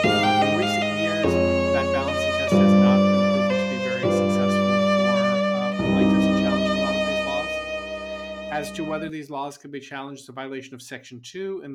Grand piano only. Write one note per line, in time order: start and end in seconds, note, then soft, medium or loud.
0.04 1.20 G#2 soft
0.04 1.20 G#3 soft
0.04 1.20 G4 soft
0.04 1.21 C5 soft
1.24 2.48 F2 soft
1.24 2.48 G#3 soft
1.24 2.48 F4 soft
1.24 2.48 C#5 soft
2.52 3.99 G2 soft
2.52 3.99 G3 soft
2.52 3.99 F4 soft
2.52 3.99 C5 soft
4.03 5.75 G2 soft
4.03 5.75 G3 soft
4.03 5.75 F4 soft
4.03 5.75 B4 soft
5.79 8.94 C2 soft
5.84 8.99 G2 soft
5.84 9.03 G3 soft
5.92 9.07 C4 soft
5.96 9.10 D#4 soft
6.00 9.10 G4 soft